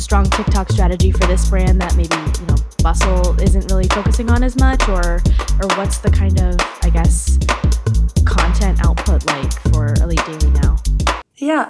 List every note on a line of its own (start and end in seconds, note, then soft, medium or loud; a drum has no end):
0.03 shaker soft
0.10 0.22 C2 medium
0.10 closed hi-hat loud
0.10 shaker medium
0.25 kick medium
0.25 closed hi-hat medium
0.25 shaker soft
0.33 clap loud
0.33 closed hi-hat medium
0.33 shaker soft
0.47 kick loud
0.55 closed hi-hat loud
0.55 shaker medium
0.70 0.76 A2 medium
0.70 cross-stick medium
0.70 closed hi-hat soft
0.70 shaker soft
0.77 0.89 A1 medium
0.77 closed hi-hat medium
0.77 shaker soft
0.92 shaker soft
1.00 1.12 E2 loud
1.00 kick loud
1.00 closed hi-hat loud
1.00 shaker medium
1.14 1.65 A1 loud
1.14 cross-stick medium
1.14 shaker soft
1.22 clap loud
1.22 closed hi-hat medium
1.22 shaker soft
1.37 shaker soft
1.45 closed hi-hat loud
1.45 shaker medium
1.59 shaker soft
1.67 1.79 A1 loud
1.67 kick loud
1.67 closed hi-hat medium
1.67 shaker soft
1.82 clap medium
1.82 shaker soft
1.90 2.01 C2 medium
1.90 closed hi-hat loud
1.90 shaker medium
2.04 closed hi-hat medium
2.04 shaker soft
2.12 clap loud
2.12 closed hi-hat medium
2.12 shaker soft
2.27 kick medium
2.27 shaker soft
2.34 cross-stick soft
2.34 closed hi-hat loud
2.34 shaker medium
2.49 2.55 A2 medium
2.49 kick loud
2.49 cross-stick medium
2.49 closed hi-hat soft
2.49 shaker soft
2.57 closed hi-hat medium
2.57 shaker soft
2.71 shaker soft
2.79 2.91 E1 medium
2.79 kick loud
2.79 closed hi-hat loud
2.79 shaker medium
2.94 3.44 A1 medium
2.94 shaker soft
3.02 clap loud
3.02 closed hi-hat medium
3.02 shaker soft
3.16 shaker soft
3.24 closed hi-hat loud
3.24 shaker medium
3.39 cross-stick soft
3.39 closed hi-hat soft
3.39 shaker soft
3.46 3.58 E1 loud
3.46 kick loud
3.46 closed hi-hat medium
3.46 shaker soft
3.61 shaker soft
3.69 3.80 G1 medium
3.69 closed hi-hat loud
3.69 shaker medium
3.83 kick medium
3.83 closed hi-hat medium
3.83 shaker soft
3.91 clap loud
3.91 closed hi-hat medium
3.91 shaker soft
4.06 kick loud
4.14 cross-stick soft
4.14 closed hi-hat loud
4.14 shaker medium
4.28 4.35 E2 medium
4.28 cross-stick medium
4.28 closed hi-hat soft
4.28 shaker soft
4.36 4.48 E1 medium
4.36 closed hi-hat medium
4.36 shaker soft
4.51 shaker soft
4.58 4.70 B1 loud
4.58 kick loud
4.58 closed hi-hat loud
4.58 shaker medium
4.73 5.23 E1 loud
4.73 cross-stick medium
4.73 shaker soft
4.81 clap loud
4.81 closed hi-hat medium
4.81 shaker soft
4.95 shaker soft
5.03 closed hi-hat loud
5.03 shaker medium
5.18 shaker soft
5.26 5.37 E1 loud
5.26 kick loud
5.26 closed hi-hat medium
5.26 shaker soft
5.40 clap medium
5.40 shaker soft
5.48 5.59 G1 medium
5.48 closed hi-hat loud
5.48 shaker medium
5.63 closed hi-hat medium
5.63 shaker soft
5.71 clap loud
5.71 closed hi-hat medium
5.71 shaker soft
5.85 kick medium
5.85 shaker soft
5.93 closed hi-hat loud
5.93 shaker medium
6.07 6.39 E2 medium
6.07 kick loud
6.07 cross-stick medium
6.07 closed hi-hat soft
6.07 shaker soft
6.15 closed hi-hat medium
6.15 shaker soft
6.30 shaker soft
6.37 6.49 D1 medium
6.37 kick loud
6.37 closed hi-hat loud
6.37 shaker medium
6.52 6.58 E1 medium
6.52 shaker soft
6.60 clap loud
6.60 closed hi-hat medium
6.60 shaker soft
6.75 shaker soft
6.82 7.01 A1 medium
6.82 closed hi-hat loud
6.82 shaker medium
6.97 cross-stick soft
6.97 shaker soft
7.05 7.16 A1 loud
7.05 kick loud
7.05 closed hi-hat medium
7.05 shaker soft
7.19 shaker soft
7.27 7.38 C2 medium
7.27 closed hi-hat loud
7.27 shaker medium
7.41 kick medium
7.41 closed hi-hat medium
7.41 shaker soft
7.50 clap loud
7.50 closed hi-hat medium
7.50 shaker soft
7.64 kick loud
7.72 cross-stick soft
7.72 closed hi-hat loud
7.72 shaker medium
7.86 7.93 A2 medium
7.86 cross-stick medium
7.86 closed hi-hat soft
7.86 shaker soft
7.94 8.06 A1 medium
7.94 closed hi-hat medium
7.94 shaker soft
8.09 shaker soft
8.17 8.28 E2 loud
8.17 kick loud
8.17 closed hi-hat loud
8.17 shaker medium
8.31 8.81 A1 loud
8.31 cross-stick medium
8.31 shaker soft
8.39 clap loud
8.39 closed hi-hat medium
8.39 shaker soft
8.54 shaker soft
8.61 closed hi-hat loud
8.61 shaker medium
8.76 shaker soft
8.84 8.95 A1 loud
8.84 kick loud
8.84 closed hi-hat medium
8.84 shaker soft
8.98 clap medium
8.98 shaker soft
9.06 9.18 C2 medium
9.06 closed hi-hat loud
9.06 shaker medium
9.21 closed hi-hat medium
9.21 shaker soft
9.29 clap loud
9.29 closed hi-hat medium
9.29 shaker soft
9.43 kick medium
9.43 shaker soft
9.51 closed hi-hat loud
9.51 shaker medium
9.65 9.97 A2 medium
9.65 kick loud
9.65 cross-stick medium
9.65 closed hi-hat soft
9.65 shaker soft
9.74 closed hi-hat medium
9.74 shaker soft
9.88 shaker soft
9.96 10.07 G1 medium
9.96 kick loud
9.96 closed hi-hat loud
9.96 shaker medium
10.10 10.17 A1 medium
10.10 shaker soft
10.18 clap loud
10.18 closed hi-hat medium
10.18 shaker soft
10.33 shaker soft
10.40 10.60 C2 medium
10.40 closed hi-hat loud
10.40 shaker medium
10.55 cross-stick soft
10.55 shaker soft
10.63 10.74 E1 loud
10.63 kick loud
10.63 closed hi-hat medium
10.63 shaker soft
10.77 shaker soft
10.85 10.97 G1 medium
10.85 closed hi-hat loud
10.85 shaker medium
11.00 kick medium
11.00 closed hi-hat medium
11.00 shaker soft
11.08 clap loud
11.08 closed hi-hat medium
11.08 shaker soft